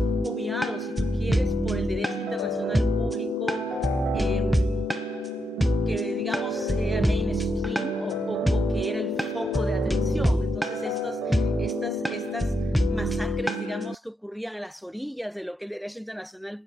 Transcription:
Already playing: A1 A3 C4 E4 G4 B4
0.25 shaker
0.62 cross-stick, closed hi-hat
0.96 F#1, shaker
1.29 E1 G3 D4 E4, kick, closed hi-hat
1.35 F#4 B4
1.68 closed hi-hat, shaker
2.04 B4 F#5, cross-stick, closed hi-hat
2.27 B4 E5
2.38 A4 D5, shaker
2.63 F#4 B4
2.72 A1 A3 C4 E4, kick, closed hi-hat
2.79 G4 B4
3.11 shaker
3.48 E5 A5, cross-stick, closed hi-hat
3.71 C5 F#5
3.83 C2 D5 G5, shaker
4.06 B4 E5
4.14 A3 D4
4.19 G1 F#4 G4, closed hi-hat
4.23 B4
4.53 kick, closed hi-hat, shaker
4.90 cross-stick, closed hi-hat
5.24 shaker
5.58 A1 A3 C4 E4, kick, closed hi-hat
5.64 G4 B4
5.97 shaker
6.33 A4 D5, cross-stick, closed hi-hat
6.56 G4 C5
6.68 F#1, shaker
6.92 E4 A4
7.00 G3 D4 E4, kick
7.04 E1 F#4, closed hi-hat
7.09 B4
7.40 closed hi-hat, shaker
7.64 cross-stick
7.76 A4 D5, cross-stick, closed hi-hat
8.10 B4 E5, shaker
8.35 A4 D5
8.43 A1 A3 C4 E4, kick, closed hi-hat
8.49 G4 B4
8.83 shaker
9.19 cross-stick, closed hi-hat
9.42 E4 A4
9.54 C2 A4 D5, shaker
9.77 G4 C5
9.86 A3 D4
9.90 G1 F#4 G4 B4, closed hi-hat
10.24 kick, closed hi-hat, shaker
10.62 B4 E5, cross-stick, closed hi-hat
10.85 B4 F#5
10.96 shaker
11.21 A4 D5
11.30 A1 A3 B3 E4, kick, closed hi-hat
11.35 C4 G4 B4
11.68 shaker
12.05 cross-stick, closed hi-hat
12.39 F#1, shaker
12.72 E1 G3 D4, kick, closed hi-hat
12.77 E4 F#4 B4
13.11 closed hi-hat, shaker
13.47 cross-stick, closed hi-hat
13.81 shaker

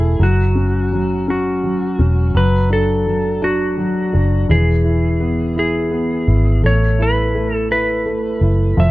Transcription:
Already playing: E1 A3 E4 G#4
0.19 F#1 F#3 F#4
0.55 C#4
0.92 F#3
1.28 C#4 F#4
1.64 F#3
1.99 E1 C#4
2.35 F#1 F#3 B4
2.70 D4 A4
3.07 F#3
3.42 D4 F#4
3.77 F#3
4.13 F#1 D4
4.49 E1 E3 G#4
4.84 E4
5.20 B3
5.56 E4 G#4
5.91 B3
6.27 G#1 E4
6.63 A1 A3 C#5
6.99 E4 B4
7.35 A3
7.56 A4
7.71 E4 B4
8.06 A3
8.41 F#1 E4
8.77 F1 F3 E5

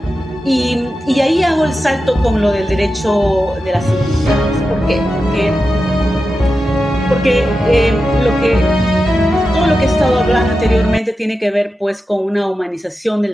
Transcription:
0.01 D#2 D#3 A3 F#4 A5, taiko
0.05 D#5
0.15 D#3 F#4
0.20 A4
0.29 D#2 D#3 F#4
0.42 D#3 F#4
0.46 A4
0.55 D#2 D#3 F#4 D#5
0.68 D#3 F#4 A4
0.82 D#2 D#3 F#4
0.95 D#3 F#4 A4
1.08 D#2 D#3 F#4 D#5
1.35 D#2 D#3 F#4
1.49 D#3 F#4 A4
1.62 D#2 D#3 F#4 D#5
1.75 D#3 F#4 A4
1.87 D#2 D#3 F#4
2.00 D#3 F#4 A4
2.14 D#2 D#3 F#4 D#5, taiko, reverse cymbal
2.28 D#3 F#4 A4
2.41 D#2 D#3 F#4
2.54 D#3 F#4 A4
2.67 D#2 D#3 F#4 D#5, taiko
2.79 D#3 F#4 A4
2.94 D#2 D#3 F#4
3.07 D#3 F#4 A4
3.19 D#2 D#3 F#4 D#5, taiko
3.47 D#2 D#3 F#4
3.60 D#3 F#4 A4
3.74 D#2 D#3 C#4 F#4 C#5 D#5, taiko low-mid
3.88 D#3 F#4 A4, taiko low-mid
4.01 D#2 D#3 F#4, taiko mid
4.14 D#3 F#4 A4, taiko low
4.26 C#2 C#3 G#3 C#4 D#4 G#4 D#5 G#5, taiko, tam-tam, impact
4.54 C#2 E3 F#3, taiko low-mid
4.67 C#2 G#3
4.80 C#2 G#3 E4 E5, taiko
4.94 C#2 G#3
5.06 C#2 E3 F#4 F#5
5.20 C#2 G#3 E4 E5, taiko
5.33 C#2 E3 G#3 D#4 D#5
5.47 C#2 E3, taiko low-mid
5.59 C#2 F#3 G#3, taiko
5.74 C#2 G#3
5.87 C#2 E3
6.00 C#2 G#3, taiko
6.13 C#2 G#3
6.26 C#2 E3
6.39 C#2 E3 G#3 C#4 C#5, taiko
6.43 C#5
6.66 C#2 E3, taiko low-mid
6.80 C#2 G#3
6.94 C#2 F#3 G#3, taiko
7.06 C#2 G#3
7.20 C#2 E3
7.33 C#2 G#3, taiko
7.46 C#2 E3 G#3 G#4
7.60 C#2 E3, taiko low-mid
7.73 C#2 D#3 G#3, taiko
7.88 C#2 G#3
8.00 C#2 E3 C#4 C#5
8.13 C#2 G#3, taiko
8.27 C#2 G#3
8.41 C#2 E3
8.51 D#2 F#3 A3 D#4 F#4 D#5 A5, taiko
8.80 D#2 D#3, taiko low-mid
8.92 D#2 F#3
9.05 D#2 F#3 G#3 E4 E5, taiko
9.19 D#2 F#3
9.32 D#2 D#3 F#4 F#5
9.45 D#2 F#3 E4 E5, taiko
9.58 D#2 F#3 D#4 D#5
9.62 D#4
9.72 D#2 D#3, taiko low-mid
9.84 D#2 F#3 G#3, taiko
9.99 D#2 F#3
10.11 D#2 D#3 F#4 F#5
10.24 D#2 F#3, taiko
10.38 D#2 F#3
10.51 D#2 D#3
10.64 D#2 F#3 D#4 D#5, taiko
10.91 D#2 D#3, taiko low-mid

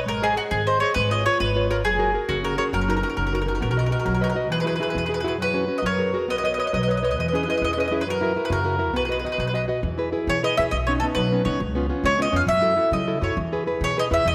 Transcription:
0.06 G#1 G#3 A#4
0.22 G#4 C5 D#5
0.36 F#4 G#4 C5 D#5
0.51 G#1 D#3 G#4
0.67 G#4 C5 D#5
0.80 G#4 C5 C#5 D#5
0.94 G#1 G#3 B4
1.11 F4 B4 C#5 D#5
1.26 F4 B4 C#5
1.40 G#1 G#3 B4
1.56 F4 B4 C#5
1.70 F4 A#4 B4 C#5
1.85 F#1 F#3 G#4
1.99 F#4 G#4 A#4
2.14 F#4 G#4 A#4
2.28 F#1 C#3 C#4 F#4
2.44 F#4 G#4 A#4
2.58 F#4 G#4 A#4 C#5
2.72 F#1 F#3 F#4 A#4
2.81 F#4 A#4
2.88 D#4 F#4 A#4
2.96 F#4 A#4
3.02 D#4 F#4 A#4
3.10 F#4 A#4
3.17 F#1 C#3 F#4 A#4
3.25 F#4 A#4
3.31 D#4 F#4 A#4
3.41 F#4 A#4
3.46 D#4 F#4 A#4
3.50 F#4
3.55 F#4 A#4
3.61 B1 B3 F#4 A#4
3.71 F#4 A#4
3.76 F#4 A#4 B4 D#5
3.86 F#4 A#4
3.91 F#4 A#4 B4 D#5
3.99 F#4 A#4
4.05 B1 F#3 F#4 A#4
4.14 F#4 A#4
4.21 F#4 A#4 B4 D#5
4.29 F#4 A#4
4.35 F#4 B4 D#5
4.50 E2 E3 G#4 B4
4.60 G#4 B4
4.64 E4 F#4 G#4 B4
4.76 G#4 B4
4.80 E4 F#4 G#4 B4
4.90 B2 G#4 B4
4.95 E2 G#4 B4
5.05 E4 F#4 G#4 B4
5.14 G#4 B4
5.20 F#4 G#4 B4
5.24 E4 G#4 B4
5.38 F#2 F#3 F#4 B4
5.54 C#4 F#4 B4
5.68 C#4 F#4 B4
5.78 B4 D#5
5.82 F#2 F#3 A#4 C#5
5.98 F#4 G#4 A#4
6.14 F#4 G#4 A#4
6.28 B1 B3 B4 D#5
6.38 B4 D#5
6.43 B4 C#5 D#5
6.53 B4 D#5
6.58 B4 C#5 D#5
6.66 B4 D#5
6.73 B1 F#3 B4 D#5
6.81 B4 D#5
6.87 B4 C#5 D#5
6.95 B4 D#5
7.03 B4 C#5 D#5
7.10 B4 D#5
7.16 E2 E3 B4
7.20 B4 D#5
7.28 B4 D#5
7.33 C#4 E4 G#4 D#5
7.38 B4
7.43 B4 D#5
7.47 C#4 E4 G#4 D#5
7.53 B4 D#5
7.62 E2 B2 B4 D#5
7.71 B4 D#5
7.77 C#4 E4 G#4 B4 D#5
7.84 B4 D#5
7.91 C#4 E4 G#4
8.00 G#4 B4
8.06 F#2 F#3 F#4
8.10 A#4
8.21 E4 F#4 A#4
8.36 E4 F#4 A#4
8.44 G#4 B4
8.50 F#2 C#3 F#4 A#4
8.64 E4 F#4 A#4
8.79 E4 F#4 A#4
8.93 B1 B3 F#4 B4
9.05 F#4 G#4 B4
9.09 G#4 B4 D#5
9.18 G#4 B4
9.24 F#4 G#4 B4 D#5
9.32 G#4 B4
9.38 B1 F#3 G#4 B4
9.47 G#4 B4
9.54 F#4 G#4 B4 D#5
9.68 F#4 B4 D#5
9.82 E2 E3
9.98 E4 G#4 B4
10.12 E4 G#4 B4
10.27 B2 E3 C#5
10.43 E4 G#4 B4 D#5
10.57 E2 E4 G#4 B4 E5
10.71 B1 B2 D#5
10.87 B3 C#4 D#4 C#5
11.00 B3 C#4 D#4 A4
11.15 B2 F#3 B4
11.32 B3 C#4 D#4
11.45 C2 B3 C#4 D#4 C#5
11.59 C#2 C#3
11.75 B3 C#4 F4
11.89 B3 C#4 F4
12.04 C#3 G#3 C#5
12.19 B3 C#4 F4 D#5
12.32 F2 B3 C#4 F4
12.36 F5
12.46 F#2 F#3 E5
12.61 E4 F#4 A4
12.76 E4 F#4 A4
12.91 C#3 F#3 D#5
13.07 E4 F#4 A4
13.21 F#2 E4 F#4 A4 C#5
13.37 E2 E3
13.52 E4 G#4 B4
13.66 E4 G#4 B4
13.81 B2 E3 C#5
13.97 E4 G#4 B4 D#5
14.11 E2 E4 G#4 B4 E5
14.25 E2 E3 D#5

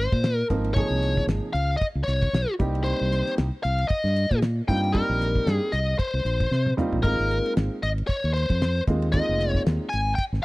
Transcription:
Already playing: C5
0.12 A#2, kick, ride
0.24 snare, ride
0.50 G#1 F3 A#3 C4 D#4 A#4, kick, hi-hat pedal, ride
0.64 ride
0.74 C3 F3 A#3 D#4 G#4 C#5, kick, ride
0.90 C2
1.02 snare, hi-hat pedal, ride
1.17 kick, snare
1.27 G#1, snare, ride
1.53 C#2 F5, hi-hat pedal, ride
1.77 D#5
1.81 kick, ride
1.95 C#2
2.04 C#5
2.08 C2, snare, hi-hat pedal, ride
2.22 kick, ride
2.33 B1, snare, ride
2.59 C2 G3 A#3 C4 D#4 G4, kick, hi-hat pedal, ride
2.75 ride
2.84 C5, ride
3.01 C2
3.12 snare, hi-hat pedal, ride
3.27 snare, ride
3.38 C2, snare, ride
3.63 C2 F5, hi-hat pedal, ride
3.78 ride
3.88 D#5, kick, ride
4.04 G2, snare
4.16 hi-hat pedal, ride
4.31 A#2, kick, ride
4.42 snare, ride
4.68 G2 G3 A#3 C4 D#4 F4 G5, kick, hi-hat pedal, ride
4.84 ride
4.92 G3 A#3 C4 D#4 G4 A#4, kick, ride
5.09 A#1
5.21 snare, hi-hat pedal, ride
5.36 kick
5.46 G2, snare, ride
5.52 G#4
5.72 C2 D#5, hi-hat pedal, ride
5.99 C5, kick, ride
6.14 C2
6.25 A#1, hi-hat pedal, ride
6.40 kick, ride
6.51 C3, snare
6.66 high tom
6.77 G3 A#3 C4 D#4 F4, hi-hat pedal, mid tom
6.93 A#1, floor tom
7.03 G#1 G#3 A#3 C4 D#4 F4 A#4, kick, ride
7.19 G#1
7.31 hi-hat pedal, ride
7.46 ride
7.57 G#1, snare, ride
7.83 G#1 D#5, hi-hat pedal, ride
7.98 ride
8.07 C#5, muted fingered electric bass stroke, kick, ride
8.24 D#2
8.34 C5, hi-hat pedal, ride
8.50 F2, kick, ride
8.62 snare, ride
8.87 D#2 G#3 A#3 C4 D#4 F4, kick, hi-hat pedal, ride
9.02 ride
9.12 G#3 A#3 C4 D#4 F4 D#5, kick, ride
9.29 F1
9.40 snare, hi-hat pedal, ride
9.55 kick, snare
9.66 D#2, snare, ride
9.89 G#5, hi-hat pedal, ride
9.93 G#1
10.15 G5, kick, ride
10.32 G#1, snare

